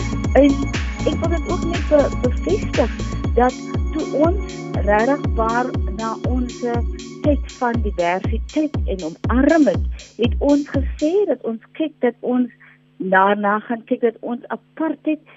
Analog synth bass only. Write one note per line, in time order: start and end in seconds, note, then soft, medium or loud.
0.12 0.22 A#1 medium
0.49 0.60 A#1 medium
0.62 0.72 A#1 medium
0.99 1.10 A#1 medium
1.12 1.22 F2 medium
1.49 1.60 A#1 medium
1.62 1.72 A#1 medium
1.99 2.10 A#1 medium
2.12 2.22 A#1 medium
2.49 2.60 G#1 medium
2.62 2.72 G#1 medium
2.99 3.10 A#1 medium
3.12 3.22 A#1 medium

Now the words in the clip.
En ek wil dit ook net be, bevestig dat toe ons regtig waar na ons tyd van diversiteit en omarm het, het ons gesê dat ons kyk dat ons daarna gaan kyk dat ons apartheid